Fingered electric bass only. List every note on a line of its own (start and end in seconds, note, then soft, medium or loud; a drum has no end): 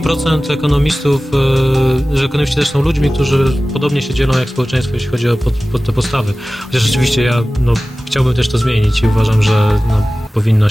0.04 0.37 C2 loud
0.70 0.85 C2 medium
1.13 muted fingered electric bass stroke soft
1.33 1.98 A1 medium
2.19 muted fingered electric bass stroke soft
2.42 2.57 B1 medium
2.84 2.99 G1 medium
3.04 3.69 F#1 loud
4.76 5.08 F#1 medium
5.62 6.12 G#1 medium
6.90 7.23 A1 loud
7.56 7.71 B1 medium
7.99 muted fingered electric bass stroke soft
8.18 8.84 B1 medium
9.03 muted fingered electric bass stroke soft
9.28 9.42 G#1 medium
9.70 9.85 A1 medium
9.90 10.22 E1 medium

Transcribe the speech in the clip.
procent ekonomistów, y, że ekonomiści też są ludźmi, którzy podobnie się dzielą jak społeczeństwo, jeśli chodzi o pod, pod te postawy. Chociaż rzeczywiście ja no, chciałbym też to zmienić i uważam, że no, powinno